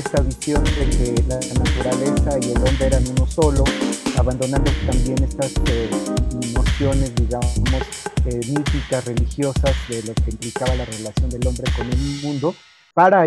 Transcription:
0.06 cross-stick, closed hi-hat, cabasa
0.17 analog synth bass F1, kick, closed hi-hat, cabasa
0.31 closed hi-hat, cabasa
0.42 open hi-hat, cabasa
0.55 analog synth bass F1, reed electric piano G3 C4 D4 D#4 A#4, cross-stick, closed hi-hat, cabasa
0.66 kick, clap, closed hi-hat, cabasa
0.81 analog synth bass F1, cabasa
0.92 analog synth bass F1, open hi-hat, cabasa
1.05 closed hi-hat, cabasa
1.17 kick, closed hi-hat, cabasa
1.31 closed hi-hat, cabasa
1.42 open hi-hat, cabasa
1.55 analog synth bass F1, reed electric piano G3 C4 D4 D#4 A#4, kick, closed hi-hat, cabasa
1.66 kick, clap, closed hi-hat, cabasa
1.81 cross-stick, cabasa
1.91 reed electric piano G#3 C4 D4 F4 C5, open hi-hat, cabasa
2.05 reed electric piano G#3 C4 D4 F4 D5, closed hi-hat, cabasa
2.17 analog synth bass A#1, kick, closed hi-hat, cabasa
2.31 closed hi-hat, cabasa
2.42 open hi-hat, cabasa
2.55 analog synth bass A#1, reed electric piano G#3 C4 D4 F4 A#4, cross-stick, open hi-hat, cabasa
2.67 kick, clap, closed hi-hat, cabasa
2.81 analog synth bass A#1, closed hi-hat, cabasa
2.92 analog synth bass A#1, open hi-hat, cabasa
3.06 closed hi-hat, cabasa
3.17 kick, closed hi-hat, cabasa
3.31 closed hi-hat, cabasa
3.42 kick, open hi-hat, cabasa
3.56 analog synth bass A#1, closed hi-hat, cabasa
3.67 reed electric piano G#3 C4 D4 F4 C5, snare, clap, closed hi-hat, cabasa
3.81 reed electric piano G#3 C4 D4 F4 A#4, snare, closed hi-hat, cabasa
3.92 open hi-hat, cabasa
4.06 snare, closed hi-hat, cabasa
4.17 analog synth bass D#1, kick, closed hi-hat
4.31 closed hi-hat
4.42 open hi-hat
4.55 analog synth bass D#1, reed electric piano G3 D4 D#4 F4 A#4, cross-stick, closed hi-hat
4.67 kick, clap, closed hi-hat
4.81 analog synth bass D#1
4.92 analog synth bass D#1, open hi-hat
5.06 closed hi-hat
5.17 kick, closed hi-hat
5.31 closed hi-hat
5.42 open hi-hat
5.56 analog synth bass D#1, reed electric piano G3 D4 D#4 F4 A#4, kick, closed hi-hat
5.67 kick, clap, closed hi-hat
5.92 reed electric piano G3 D4 D#4 F4 C5, open hi-hat
6.06 reed electric piano G#3 C4 D#4 G4 D#5, closed hi-hat
6.17 analog synth bass G#1, kick, closed hi-hat
6.31 closed hi-hat
6.42 open hi-hat
6.56 analog synth bass G#1, cross-stick, open hi-hat
6.67 kick, clap, closed hi-hat
6.81 analog synth bass G#1
6.92 analog synth bass G#1, open hi-hat
7.06 closed hi-hat
7.17 kick, closed hi-hat
7.31 closed hi-hat
7.42 kick, open hi-hat
7.56 analog synth bass G#1, closed hi-hat
7.67 kick, clap, closed hi-hat
7.81 cross-stick
7.92 open hi-hat
8.06 cross-stick, closed hi-hat
8.17 kick, closed hi-hat
8.31 closed hi-hat
8.42 open hi-hat
8.56 cross-stick, closed hi-hat
8.67 kick, clap, closed hi-hat
8.92 open hi-hat
9.06 closed hi-hat
9.17 kick, closed hi-hat
9.31 closed hi-hat
9.42 open hi-hat
9.56 kick, closed hi-hat
9.67 kick, clap, closed hi-hat
9.92 open hi-hat
10.06 closed hi-hat
10.17 kick, closed hi-hat
10.31 closed hi-hat
10.42 open hi-hat
10.56 cross-stick, open hi-hat
10.67 kick, clap, closed hi-hat
10.92 open hi-hat
11.06 closed hi-hat
11.17 kick, closed hi-hat
11.31 closed hi-hat
11.42 kick, open hi-hat
11.56 closed hi-hat
11.67 kick, clap, closed hi-hat
11.81 cross-stick
11.92 kick, crash

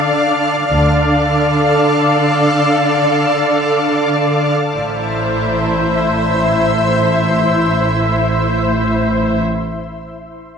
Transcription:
Already playing: cello section D3, viola section D4 D5, ambient pad A4 D5 F5, violin section F5 F6 A6 C7
0.71 double bass section D2, cello section D3, viola section D4 D5, ambient pad A4 D5 F5, violin section F5
4.75 double bass section A1, cello section A2, viola section E4 C5, ambient pad E4 C5 E5, violin section E5 A5 A#5

